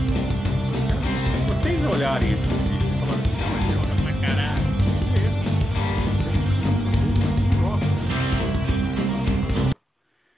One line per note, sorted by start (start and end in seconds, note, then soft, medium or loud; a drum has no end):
0.00 0.12 C2 medium
0.00 0.12 C4 medium
0.00 0.11 C5 medium
0.00 open hi-hat medium
0.08 0.22 D5 medium
0.08 kick medium
0.13 0.27 C3 medium
0.13 0.28 C3 medium
0.13 0.29 G3 medium
0.13 0.25 D4 medium
0.13 snare loud
0.13 open hi-hat medium
0.24 0.69 D4 medium
0.24 0.68 D5 medium
0.30 0.42 C2 medium
0.30 kick medium
0.30 open hi-hat medium
0.45 0.57 C2 medium
0.45 0.58 C3 medium
0.45 0.59 G3 medium
0.45 kick medium
0.45 open hi-hat medium
0.58 0.71 C2 medium
0.58 open hi-hat soft
0.71 0.86 C2 medium
0.71 0.87 C3 medium
0.71 0.87 G3 medium
0.71 1.01 A3 medium
0.71 1.03 A4 medium
0.71 snare loud
0.71 open hi-hat medium
0.89 1.03 D2 medium
0.89 kick loud
0.89 open hi-hat medium
1.00 1.16 C2 medium
1.00 1.32 C3 medium
1.00 1.32 G3 medium
1.00 1.30 C4 medium
1.00 1.32 C4 loud
1.00 1.32 C5 medium
1.00 open hi-hat medium
1.18 1.30 C2 medium
1.18 open hi-hat medium
1.26 kick medium
1.31 1.45 C2 medium
1.31 1.46 C3 medium
1.31 1.46 G3 medium
1.31 1.60 E4 medium
1.31 1.59 E5 medium
1.31 snare loud
1.31 open hi-hat medium
1.48 1.61 C2 medium
1.48 kick medium
1.48 open hi-hat medium
1.61 1.75 C2 medium
1.61 1.76 C3 medium
1.61 1.76 G3 medium
1.61 1.90 C4 medium
1.61 1.88 C5 medium
1.61 kick medium
1.61 open hi-hat medium
1.76 1.89 C2 medium
1.76 open hi-hat soft
1.89 2.04 C2 medium
1.89 2.05 C3 medium
1.89 2.05 C4 medium
1.89 2.04 C5 medium
1.89 snare loud
1.89 open hi-hat medium
1.93 2.06 G3 medium
2.04 2.19 C2 medium
2.04 2.21 A#3 medium
2.04 2.18 A#4 medium
2.04 open hi-hat medium
2.18 2.34 C2 medium
2.18 2.35 C3 medium
2.18 2.35 G3 medium
2.18 2.48 C4 medium
2.18 2.47 C5 medium
2.18 kick loud
2.18 open hi-hat medium
2.34 2.47 C2 medium
2.34 open hi-hat medium
2.44 2.58 D5 medium
2.44 kick medium
2.49 2.62 C3 medium
2.49 2.64 C3 medium
2.49 2.64 G3 medium
2.49 2.62 D4 medium
2.49 snare loud
2.49 open hi-hat medium
2.60 3.06 D4 medium
2.60 3.08 D5 medium
2.66 2.78 C2 medium
2.66 kick medium
2.66 open hi-hat medium
2.80 2.93 C2 medium
2.80 2.93 C3 medium
2.80 2.94 G3 medium
2.80 kick loud
2.80 open hi-hat medium
2.95 3.07 C2 medium
2.95 open hi-hat soft
3.05 3.36 A3 medium
3.05 3.34 A4 medium
3.09 3.22 C2 medium
3.09 3.23 C3 medium
3.09 3.23 G3 medium
3.09 snare loud
3.09 open hi-hat medium
3.25 3.39 A#1 medium
3.25 kick loud
3.25 open hi-hat medium
3.34 3.66 A#3 medium
3.34 3.67 A#4 medium
3.39 3.51 G1 medium
3.39 3.68 G2 medium
3.39 3.68 D3 medium
3.39 3.68 G3 loud
3.39 open hi-hat medium
3.53 3.66 G1 medium
3.53 open hi-hat soft
3.62 3.92 D5 medium
3.62 kick medium
3.67 3.81 G1 medium
3.67 3.82 G2 medium
3.67 3.82 D3 medium
3.67 3.95 D4 medium
3.67 snare loud
3.67 open hi-hat medium
3.84 3.96 G1 medium
3.84 kick medium
3.84 open hi-hat medium
3.93 4.24 C4 medium
3.93 4.22 C5 medium
3.98 4.10 G1 medium
3.98 4.11 G2 medium
3.98 4.12 D3 medium
3.98 kick medium
3.98 open hi-hat medium
4.12 4.25 G1 medium
4.12 open hi-hat medium
4.23 4.41 C4 medium
4.23 4.41 C5 medium
4.27 4.40 G1 medium
4.27 4.41 G2 medium
4.27 4.41 D3 medium
4.27 snare medium
4.27 open hi-hat medium
4.39 4.54 G1 medium
4.39 4.54 A#3 medium
4.39 4.56 A#4 medium
4.39 open hi-hat medium
4.52 4.83 C4 medium
4.52 4.81 C5 medium
4.56 4.69 G1 medium
4.56 4.70 G2 medium
4.56 4.70 D3 medium
4.56 kick loud
4.56 open hi-hat medium
4.71 4.84 G1 medium
4.71 open hi-hat medium
4.80 4.96 D5 loud
4.80 kick medium
4.85 4.98 G2 medium
4.85 5.00 G2 medium
4.85 5.00 D3 medium
4.85 4.99 D4 medium
4.85 snare loud
4.85 open hi-hat medium
4.98 5.42 D4 medium
4.98 5.45 D5 medium
5.02 5.14 G1 medium
5.02 kick medium
5.02 open hi-hat medium
5.16 5.28 G1 medium
5.16 5.29 G2 medium
5.16 5.29 D3 medium
5.16 kick medium
5.16 open hi-hat medium
5.29 5.42 G1 medium
5.29 open hi-hat medium
5.41 5.57 G1 medium
5.41 5.73 A3 medium
5.41 5.71 A4 medium
5.46 5.59 G2 medium
5.46 5.59 D3 medium
5.46 snare medium
5.46 open hi-hat medium
5.61 5.73 A1 medium
5.61 kick loud
5.61 open hi-hat medium
5.71 5.86 G1 medium
5.71 6.03 A#4 medium
5.75 6.03 G2 medium
5.75 6.03 D3 loud
5.75 6.04 G3 loud
5.75 6.03 A#3 medium
5.75 open hi-hat medium
5.89 6.02 G1 medium
5.89 open hi-hat soft
5.98 6.30 D5 medium
5.98 kick medium
6.04 6.17 G1 medium
6.04 6.17 G2 medium
6.04 6.18 D3 medium
6.04 6.32 D4 medium
6.04 snare medium
6.04 open hi-hat medium
6.20 6.31 G1 medium
6.20 kick medium
6.20 open hi-hat medium
6.31 6.47 G2 medium
6.31 6.47 D3 medium
6.31 6.47 A#3 medium
6.31 6.46 A#4 medium
6.35 6.47 G1 medium
6.35 kick loud
6.35 open hi-hat medium
6.46 6.60 G1 medium
6.46 6.63 C4 medium
6.46 6.60 C5 medium
6.50 open hi-hat medium
6.60 6.74 G1 medium
6.60 6.76 G2 medium
6.60 6.76 D3 medium
6.60 7.77 A#3 medium
6.60 7.76 A#4 medium
6.65 snare medium
6.65 open hi-hat medium
6.77 6.90 G1 medium
6.77 open hi-hat medium
6.93 7.05 G1 medium
6.93 7.06 G2 medium
6.93 7.06 D3 medium
6.93 kick loud
6.93 open hi-hat medium
7.06 7.19 G1 medium
7.06 open hi-hat medium
7.16 kick medium
7.21 7.33 G2 medium
7.21 7.35 G2 medium
7.21 7.35 D3 medium
7.21 snare loud
7.21 open hi-hat medium
7.37 7.49 G1 medium
7.37 kick medium
7.37 open hi-hat medium
7.52 7.64 G1 medium
7.52 7.65 G2 medium
7.52 7.65 D3 medium
7.52 kick medium
7.52 open hi-hat medium
7.66 7.78 G1 medium
7.66 open hi-hat medium
7.77 8.06 A#4 medium
7.81 7.93 G1 medium
7.81 7.95 G2 medium
7.81 7.94 D3 medium
7.81 8.08 A#3 medium
7.81 snare loud
7.81 open hi-hat medium
7.95 8.07 F1 medium
7.95 snare medium
8.06 8.22 C2 medium
8.06 8.37 C4 medium
8.06 8.38 C5 medium
8.06 open hi-hat medium
8.11 8.38 C3 medium
8.11 8.39 G3 medium
8.11 8.39 C4 medium
8.25 8.37 C2 medium
8.25 open hi-hat soft
8.33 8.64 E5 loud
8.33 kick medium
8.37 8.52 C2 medium
8.37 8.53 C3 medium
8.37 8.53 G3 medium
8.37 8.65 E4 medium
8.37 snare loud
8.37 open hi-hat medium
8.54 8.66 C2 medium
8.54 kick medium
8.54 open hi-hat medium
8.65 8.81 C2 medium
8.65 8.96 C4 medium
8.65 8.92 C5 medium
8.69 8.82 C3 medium
8.69 8.82 G3 medium
8.69 kick loud
8.69 open hi-hat medium
8.83 8.95 C2 medium
8.83 open hi-hat medium
8.93 9.10 C2 medium
8.93 9.11 C4 medium
8.93 9.08 C5 medium
8.97 9.11 C3 medium
8.97 9.11 G3 medium
8.97 snare medium
8.97 open hi-hat medium
9.08 9.26 A#3 medium
9.08 9.24 A#4 medium
9.13 9.25 C2 medium
9.13 open hi-hat medium
9.24 9.40 C2 medium
9.24 9.41 C3 medium
9.24 9.41 G3 medium
9.24 9.55 C4 medium
9.24 9.52 C5 medium
9.24 kick loud
9.24 open hi-hat medium
9.42 9.54 C2 medium
9.42 open hi-hat medium
9.50 9.66 D5 medium
9.50 kick medium
9.56 9.70 C3 medium
9.56 9.70 G3 medium
9.56 9.69 D4 medium
9.56 snare loud
9.56 open hi-hat medium
9.67 9.72 D5 medium